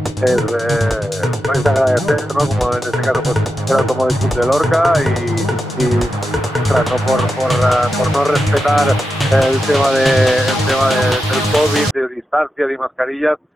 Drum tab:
HH |xxoxxxoxxxoxxxox|xxoxxxoxxxoxxxox|xxoxxxoxxxoxxxox|xxoxxxoxxxoxxxox|
SD |---r-------r-r-r|---r-------r-r-r|---r-------r-r-r|---r-------r-r-r|
BD |o---o---o---o---|o---o---o-o-o---|o---o---o---o---|o---o---o-o-o---|

HH |xxoxxxoxxxoxxxox|xxoxxxoxxxoxxxox|xxoxxxoxxxoxxxox|
SD |o--o--o-o-----o-|o-----o-o--o--o-|o-o-o-o-o-o-o-o-|
BD |o---o---o---o---|o---o---o-o-o---|o---o---o---o---|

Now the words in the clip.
es, eh, es de agradecer, ¿no? Como en este caso pues el Automóvil Club de Lorca y, y ostras, no por, por, ah, por no respetar el tema de el tema de- del COVID, de distancia, de mascarillas,